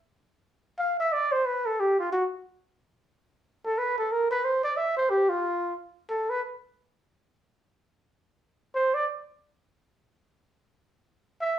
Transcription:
0.79 F5
1.00 E5
1.13 D5
1.32 C5
1.46 B4
1.66 A4
1.80 G4
1.99 F4
2.12 F#4
3.65 A4
3.78 B4
3.98 A4
4.12 A#4
4.31 B4
4.45 C5
4.64 D5
4.77 E5
4.97 C5
5.10 G4
5.29 F4
6.09 A4
6.30 B4
8.75 C5
8.94 D5
11.41 E5

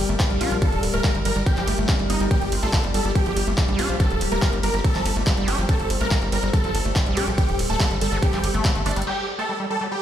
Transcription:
Already playing: G3 G4 A#4 D5
0.09 G1 A3, closed hi-hat
0.20 G3, kick, clap, closed hi-hat
0.30 A#1 G3, closed hi-hat
0.41 A#1 D4 F4, open hi-hat, ride
0.51 A#1 F3, closed hi-hat
0.62 G3 A4, kick, closed hi-hat
0.72 D1, closed hi-hat
0.83 D1, open hi-hat, ride
0.94 D1 A3 A#4, closed hi-hat
1.04 G3, kick, clap, closed hi-hat
1.15 G1 G3, closed hi-hat
1.25 G1 G3 A#4, open hi-hat, ride
1.36 G1 G3, closed hi-hat
1.46 G3 G4, kick, closed hi-hat
1.57 G1 F3, clap, closed hi-hat
1.67 G1 A3, open hi-hat, ride
1.78 G1 A3
1.89 D4, kick, clap, closed hi-hat
1.99 G1 G3, closed hi-hat
2.10 G1 A#3 D#4, open hi-hat, ride
2.20 G1 G3, closed hi-hat
2.31 G3 G4, kick, closed hi-hat
2.42 G1, closed hi-hat
2.52 G1 C4, open hi-hat, ride
2.63 A1 A3 F4 A4, closed hi-hat
2.73 G3 F4, kick, clap, closed hi-hat
2.84 G1 G3, closed hi-hat
2.92 G1 G3 A4 C5, open hi-hat, ride
3.05 G1 G3, closed hi-hat
3.15 G3 G4, kick, closed hi-hat
3.26 G1 F3, closed hi-hat
3.37 G1, open hi-hat, ride
3.47 G1 A3, closed hi-hat
3.58 G3, kick, clap, closed hi-hat
3.68 A#1 G3, closed hi-hat
3.79 A#1 D4 F4, open hi-hat, ride
3.89 A#1 F3 C4
4.00 G3 C4 A4, kick, closed hi-hat
4.10 D1, closed hi-hat
4.21 D1, open hi-hat, ride
4.32 D1 A3 A#3 A#4, closed hi-hat
4.42 G3 A#3, kick, clap, closed hi-hat
4.53 G1 G3, closed hi-hat
4.63 G1 G3 A#4, open hi-hat, ride
4.74 G1 G3, closed hi-hat
4.84 G3 A4, kick, closed hi-hat
4.95 G1 F3, clap, closed hi-hat
5.06 G1 A#3, open hi-hat, ride
5.16 G1 A3, closed hi-hat
5.27 G3, kick, clap, closed hi-hat
5.37 G1 G3, closed hi-hat
5.48 G1 D4 G4, open hi-hat, ride
5.58 G1 F3 A#3, closed hi-hat
5.69 G3 A#3 A4, kick, closed hi-hat
5.80 G1, closed hi-hat
5.90 G1, open hi-hat, ride
6.01 A1 A3 A#4, closed hi-hat
6.11 G3, kick, clap, closed hi-hat
6.22 G1 G3, closed hi-hat
6.32 G1 G3 A#4, open hi-hat, ride
6.43 G1 G3, closed hi-hat
6.53 G3 A4, kick, closed hi-hat
6.64 G1 F3, closed hi-hat
6.75 G1, open hi-hat, ride
6.85 G1 A3, closed hi-hat
6.96 G3, kick, clap, closed hi-hat
7.06 A#1 G3, closed hi-hat
7.17 A#1 D4 G4, open hi-hat, ride
7.27 A#1 F3, closed hi-hat
7.38 G3 G4, kick, closed hi-hat
7.49 D1, closed hi-hat
7.59 D1, open hi-hat, ride
7.70 D1 A3 A4, closed hi-hat
7.80 G3, kick, clap, closed hi-hat
7.91 G1 G3, closed hi-hat
8.01 G1 G3 A4, open hi-hat, ride
8.12 G1 G3, closed hi-hat
8.22 G3 G4, kick, closed hi-hat
8.33 G1 F3, clap, closed hi-hat
8.44 G1, open hi-hat, ride
8.54 G1 A3, closed hi-hat
8.65 G3, kick, clap, closed hi-hat
8.75 G1 A3, closed hi-hat
8.86 G1 A3 D4, closed hi-hat, open hi-hat
8.91 closed hi-hat
8.96 G1 G3, closed hi-hat
9.02 closed hi-hat
9.07 G3 G4, crash
9.39 A3 A4
9.49 G3
9.57 G3 D5
9.70 G3 A4
9.81 G3
9.91 G3 G4

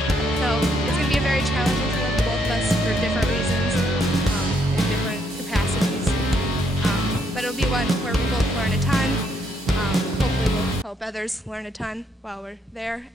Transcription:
Already playing: C#5
0.09 D2 D3 A3 D4 F#4 A4 D5 A5, kick, crash
0.36 D2, crash
0.62 D2, snare, crash
0.66 G#4
0.88 D2 F#4, crash
1.01 snare
1.13 D2 D3 A3 D4 F#4, kick, crash
1.40 D2 D3 A3 D4, snare, crash
1.66 G#1 D3 A3 D4, snare, crash
1.93 D5, crash
2.16 A1 A2 E3 A3 C#4 E4 C#5 A5, kick, crash
2.20 E4 D#5
2.44 A1, crash
2.70 A1, snare, crash
2.95 E1, crash
3.21 F#1 F#2 C#3 F#3 A#3 C#4 F#4 C#5 A#5, kick, crash
3.48 F#1, snare, crash
3.74 F#1, snare
3.78 B4
4.01 snare
4.14 snare
4.26 F#1 F#2 C#3 F#3 C#4 G#4, kick, crash
4.51 F#1 F#2 C#3, open hi-hat
4.77 A1 A2 E3 A3, snare, open hi-hat
5.04 open hi-hat
5.30 open hi-hat
5.56 F#1 F#2 C#3 F#3, kick, open hi-hat
5.81 muted distorted electric guitar stroke, snare, open hi-hat
6.07 C2 C3 G3 C4, kick, open hi-hat
6.32 F#1 F#2 C#3 F#3, kick, open hi-hat
6.58 F#1 F#2 C#3, open hi-hat
6.84 A1 A2 E3 A3, snare, open hi-hat
7.11 open hi-hat
7.37 open hi-hat
7.62 F#1 F#2 C#3 F#3, kick, open hi-hat
7.89 muted distorted electric guitar stroke, snare, open hi-hat
8.14 C2 C3 G3 C4, kick, open hi-hat
8.40 F#1 F#2 C#3 F#3, kick, open hi-hat
8.66 F#1 F#2 C#3, open hi-hat
8.91 A1 A2 E3 A3, snare, open hi-hat
9.18 open hi-hat
9.43 open hi-hat
9.69 F#1 F#2 C#3 F#3, kick, open hi-hat
9.94 muted distorted electric guitar stroke, snare, open hi-hat
10.20 C2 C3 G3 C4, kick, open hi-hat
10.46 F#1 F#2 C#3 F#3, kick, open hi-hat
10.72 F#1 F#2 C#3, open hi-hat

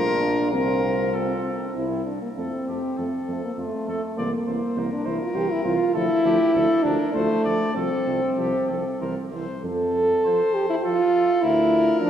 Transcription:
Already playing: A#1 D4 F4 A#4
0.21 D4
0.51 C2 C4 F4 A#4
1.13 C4 F4 A4
1.75 C2 E4
2.06 D4
2.22 A#3
2.36 F2 A3 C4 A4
2.67 F2 A3 G4 A4
2.97 F2 A3 A4
3.28 F2 A3 A4
3.44 A#3
3.57 F2 A3 F4 A4
3.87 F2 A3 A4
4.16 C2 E3 A#3 C5 D5
4.46 C2 E3 C5
4.76 C2 E3 A#4 C5
4.93 D4
5.05 C2 E3 E4 C5
5.22 F4
5.34 C2 E3 G4 C5
5.51 E4
5.63 C2 E3 F4 C5
5.93 D2 F3 E4 A4
6.24 D2 F3 G4 A4
6.54 D2 F3 A4
6.83 D2 F3 D4 A4 A#4
7.13 D2 F3 A3 A4 C5
7.44 D2 F3 A4 D5
7.75 C2 F3 C4 A4
8.07 C2 F3 A4
8.37 C2 F3 G4 A4
8.69 C2 F3 A4
9.00 C2 E3 A#4 C5
9.32 C2 E3 C5
9.63 F2 A4
10.25 F3 C5
10.54 G4
10.69 E4
10.83 F3 F4 A4 C5
11.42 D2 E4 A#4
12.01 F3 D4 A#4

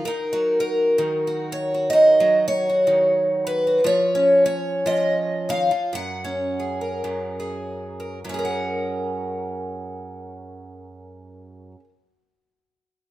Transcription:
0.05 D#3 A#4
0.33 F#3
0.60 A#4
0.98 D#3
1.27 F#4
1.52 C#5
1.74 F#4
1.90 D#3 D#5
2.20 F#3
2.48 C#5
2.69 F#4
2.87 D#3
3.47 B4
3.67 F#4
3.84 F3 C#5
4.15 C#4
4.46 C#5
4.86 F3 D#5
5.49 D#3 F5
5.71 F3
5.93 F#2 F#5
6.25 C#4
6.60 G#4
6.81 A#4
7.04 F#2
7.40 G#4
8.00 A#4
8.25 F#2
8.29 C#4
8.34 G#4
8.39 A#4
8.45 F#5

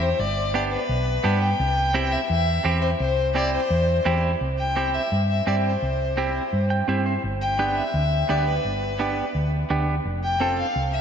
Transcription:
Already playing: E2
0.02 C5
0.19 G1 D5
0.54 B3 D4 G4 D5
0.71 B4
0.89 B1
1.24 G2 B3 D4 G4
1.42 G5
1.60 C2
1.94 C4 E4 G4
2.12 E5
2.30 E2 E5
2.65 E2 C4 E4 G4
2.82 C5
2.99 C2 C5
3.35 C4 E4 G4 D5
3.54 C5
3.70 E2
4.05 E2 C4 E4 G4
4.41 C2
4.58 G5
4.76 C4 E4 G4
4.94 E5
5.12 G2
5.29 E5
5.47 G2 C4 E4 G4 D5
5.65 C5
5.82 C2
6.17 C4 E4 G4
6.53 G2
6.70 G5
6.88 G2 C4 E4 G4 E5
7.06 C5
7.24 G1
7.41 G5
7.59 B3 D4 G4
7.76 E5
7.94 D2
8.29 D2 B3 D4 G4 D5
8.47 B4
8.65 G1
8.99 B3 D4 G4
9.35 D2
9.70 D2 B3 D4 G4
10.05 F1
10.23 G5
10.40 C4 F4 A4
10.58 F5
10.76 C2
10.93 E5

